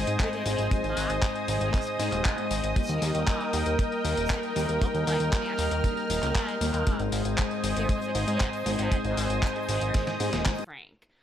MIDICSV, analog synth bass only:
0, 0, Header, 1, 2, 480
1, 0, Start_track
1, 0, Key_signature, -4, "major"
1, 0, Tempo, 512821
1, 668, Time_signature, 4, 2, 24, 8
1, 9964, End_track
2, 0, Start_track
2, 0, Title_t, "Analog synth bass"
2, 0, Program_c, 0, 38
2, 68, Note_on_c, 0, 44, 83
2, 162, Note_off_c, 0, 44, 0
2, 427, Note_on_c, 0, 32, 99
2, 522, Note_off_c, 0, 32, 0
2, 548, Note_on_c, 0, 32, 86
2, 642, Note_off_c, 0, 32, 0
2, 788, Note_on_c, 0, 32, 77
2, 883, Note_off_c, 0, 32, 0
2, 907, Note_on_c, 0, 32, 97
2, 1002, Note_off_c, 0, 32, 0
2, 1028, Note_on_c, 0, 32, 88
2, 1123, Note_off_c, 0, 32, 0
2, 1388, Note_on_c, 0, 32, 91
2, 1482, Note_off_c, 0, 32, 0
2, 1507, Note_on_c, 0, 32, 84
2, 1602, Note_off_c, 0, 32, 0
2, 1866, Note_on_c, 0, 44, 93
2, 1961, Note_off_c, 0, 44, 0
2, 1986, Note_on_c, 0, 27, 84
2, 2081, Note_off_c, 0, 27, 0
2, 2345, Note_on_c, 0, 32, 100
2, 2441, Note_off_c, 0, 32, 0
2, 2466, Note_on_c, 0, 32, 82
2, 2561, Note_off_c, 0, 32, 0
2, 2706, Note_on_c, 0, 39, 73
2, 2801, Note_off_c, 0, 39, 0
2, 2826, Note_on_c, 0, 39, 99
2, 2921, Note_off_c, 0, 39, 0
2, 2945, Note_on_c, 0, 39, 86
2, 3041, Note_off_c, 0, 39, 0
2, 3308, Note_on_c, 0, 39, 97
2, 3402, Note_off_c, 0, 39, 0
2, 3426, Note_on_c, 0, 39, 87
2, 3522, Note_off_c, 0, 39, 0
2, 3787, Note_on_c, 0, 39, 103
2, 3882, Note_off_c, 0, 39, 0
2, 3908, Note_on_c, 0, 27, 87
2, 4003, Note_off_c, 0, 27, 0
2, 4268, Note_on_c, 0, 39, 99
2, 4363, Note_off_c, 0, 39, 0
2, 4389, Note_on_c, 0, 39, 82
2, 4483, Note_off_c, 0, 39, 0
2, 4629, Note_on_c, 0, 39, 74
2, 4723, Note_off_c, 0, 39, 0
2, 4748, Note_on_c, 0, 39, 96
2, 4842, Note_off_c, 0, 39, 0
2, 4867, Note_on_c, 0, 39, 86
2, 4962, Note_off_c, 0, 39, 0
2, 5227, Note_on_c, 0, 39, 96
2, 5322, Note_off_c, 0, 39, 0
2, 5347, Note_on_c, 0, 39, 81
2, 5442, Note_off_c, 0, 39, 0
2, 5708, Note_on_c, 0, 27, 98
2, 5802, Note_off_c, 0, 27, 0
2, 5827, Note_on_c, 0, 37, 86
2, 5922, Note_off_c, 0, 37, 0
2, 6186, Note_on_c, 0, 39, 100
2, 6281, Note_off_c, 0, 39, 0
2, 6306, Note_on_c, 0, 39, 83
2, 6401, Note_off_c, 0, 39, 0
2, 6547, Note_on_c, 0, 32, 75
2, 6642, Note_off_c, 0, 32, 0
2, 6668, Note_on_c, 0, 32, 94
2, 6762, Note_off_c, 0, 32, 0
2, 6789, Note_on_c, 0, 32, 85
2, 6883, Note_off_c, 0, 32, 0
2, 7147, Note_on_c, 0, 32, 92
2, 7242, Note_off_c, 0, 32, 0
2, 7266, Note_on_c, 0, 32, 84
2, 7362, Note_off_c, 0, 32, 0
2, 7627, Note_on_c, 0, 32, 97
2, 7722, Note_off_c, 0, 32, 0
2, 7746, Note_on_c, 0, 44, 84
2, 7842, Note_off_c, 0, 44, 0
2, 8105, Note_on_c, 0, 32, 97
2, 8201, Note_off_c, 0, 32, 0
2, 8226, Note_on_c, 0, 32, 82
2, 8321, Note_off_c, 0, 32, 0
2, 8465, Note_on_c, 0, 32, 78
2, 8561, Note_off_c, 0, 32, 0
2, 8585, Note_on_c, 0, 32, 93
2, 8681, Note_off_c, 0, 32, 0
2, 8704, Note_on_c, 0, 32, 84
2, 8801, Note_off_c, 0, 32, 0
2, 9067, Note_on_c, 0, 32, 94
2, 9162, Note_off_c, 0, 32, 0
2, 9186, Note_on_c, 0, 32, 82
2, 9281, Note_off_c, 0, 32, 0
2, 9548, Note_on_c, 0, 44, 97
2, 9642, Note_off_c, 0, 44, 0
2, 9668, Note_on_c, 0, 27, 84
2, 9763, Note_off_c, 0, 27, 0
2, 9964, End_track
0, 0, End_of_file